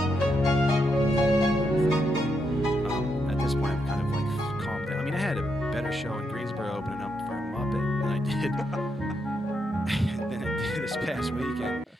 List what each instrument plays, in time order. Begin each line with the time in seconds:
Already playing: harp B2 A#3 D#4 D#5, french horn section A#3 D#4
0.02 harp C#3
0.06 harp G#3
0.11 harp F4
0.15 harp C#5
0.19 double bass section C#2, cello section C#3, french horn section G#3 F4, viola section C#5
0.44 viola section F5, violin section F5 G#5 C#6
0.69 viola section D#5, violin section F5 G#5 C#6
0.93 double bass section G#1, cello section G#2, viola section C#5
1.17 violin section F5 G#5 C#6
1.42 violin section F5 G#5 C#6
1.48 harp D#3
1.53 harp C#4
1.57 harp D#4
1.62 harp A#4
1.66 double bass section D#2, cello section D#3, french horn section A#3 C#4, viola section F#4
1.91 violin section A#5 C#6 D#6
2.14 viola section A#4, violin section A#5 C#6 D#6
2.22 harp B2
2.26 harp B3
2.30 harp D#4
2.35 harp G#4
2.40 double bass section B1, cello section B2, french horn section G#3 B3, viola section G#4
2.64 violin section G#5 B5 D#6
2.89 viola section F#4, violin section G#5 B5 D#6
2.95 harp C#3
3.00 harp G#3
3.04 harp C#4
3.09 harp G#4
3.14 double bass section C#2, cello section C#3, french horn section C#4, viola section F4
3.39 violin section G#5 C#6
3.63 clarinet D#4, violin section G#5 C#6
3.88 double bass section G#1, cello section G#2, clarinet F4, violin section G#5
4.13 violin section A#5 C#6
4.37 clarinet G#4, violin section G#5 C#6
4.61 double bass section F#2, harp F#2, clarinet A#4
4.86 harp C#3, clarinet B4
5.12 viola section A#3, harp C#4, clarinet A#4, violin section F#5 A#5
5.35 double bass section C#2, cello section D#4, harp F#4, clarinet G#4
5.61 harp C#4, clarinet F#4
5.84 harp A#3, viola section A#3, clarinet A#4, violin section F#5 A#5
6.09 double bass section A#1, harp A#2, cello section C#4, clarinet G#4
6.33 harp F#3, clarinet F#4
6.57 viola section A#3, clarinet C#4, harp C#4, violin section C#5 F#5
6.81 double bass section A#1, cello section A#3, clarinet C#4, harp F#4
7.06 harp C#4
7.30 harp A#3, viola section A#3, clarinet D#4, violin section C#5 F#5
7.55 double bass section C#2, harp C#3, cello section G#3, clarinet F4
7.79 harp G#3, clarinet F#4
8.03 viola section G#3, clarinet F4, harp G#4, violin section C#5 G#5
8.27 double bass section G#1, harp C#4, clarinet D#4
8.52 clarinet C#4, harp G#4
8.76 viola section G#3, harp C#4, clarinet F4, violin section C#5 G#5
9.00 double bass section F2, harp F3, cello section G#3, clarinet D#4
9.25 harp G#3, clarinet C#4
9.48 viola section G#3, clarinet C4, harp G#4, violin section C#5 G#5
9.73 double bass section F2, clarinet C#4, harp C#4
9.98 harp G#4
10.21 viola section G#3, harp C#4, violin section C#5 G#5
10.45 double bass section D#2, harp D#3, cello section F#3, clarinet A#4
10.69 harp B3, clarinet B4
10.93 viola section B3, harp F#4, clarinet A#4, violin section D#5 F#5
11.17 double bass section D#2, cello section B3, clarinet G#4, harp B4
11.42 clarinet F#4, harp F#4
11.65 viola section B3, harp D#4, clarinet A#4, violin section D#5 F#5